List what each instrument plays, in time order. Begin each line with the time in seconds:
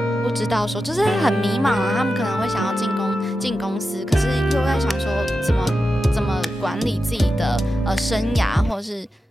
Already playing: tine electric piano A#2 G#3 C#4 C5 D#5, clean electric guitar A#2, analog synth pad G#3 A#3 C#4, alto saxophone A#4
1.04 tine electric piano A2 G3 C4 B4, clean electric guitar A2 D4, analog synth pad G3 A3 C4, alto saxophone G4
1.08 tine electric piano D5
1.43 clean electric guitar G3
1.66 alto saxophone B4
1.82 clean electric guitar D4
2.22 alto saxophone A4
2.58 tine electric piano G3 A#3 F4 A4, clean electric guitar G3, analog synth pad G3 A#3 F4
2.62 tine electric piano C5
4.11 fm bass D2, tine electric piano D3 C4 F4 G4, clean electric guitar D3 F4, analog synth pad A3, alto saxophone G4, kick, closed hi-hat
4.16 tine electric piano E5
4.50 clean electric guitar G3, closed hi-hat
4.74 alto saxophone A#4
4.89 clean electric guitar F4, alto saxophone C5, finger snap
5.28 fm bass A1, closed hi-hat
5.48 fm bass A1, alto saxophone A#4, kick
5.65 fm bass A#1, tine electric piano A#2 G#3 C#4 C5, clean electric guitar A#2, analog synth pad G#3 A#3 C#4, alto saxophone G#4, closed hi-hat
5.70 tine electric piano D#5
6.04 fm bass C#2, kick, closed hi-hat
6.43 finger snap, closed hi-hat
6.81 fm bass G#1, closed hi-hat
7.19 fm bass A1, tine electric piano A2 G3 C4 B4, clean electric guitar A2 D4, analog synth pad G3 A3, kick, closed hi-hat
7.23 tine electric piano D5
7.58 clean electric guitar G3, closed hi-hat
7.97 clean electric guitar D4, finger snap
8.35 fm bass E1, kick, closed hi-hat
8.56 fm bass E1, kick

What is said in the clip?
不知道说，就是很迷茫啊。他们可能会想要进公进公司，可是又在想说怎么怎么管理自己的呃生涯或者是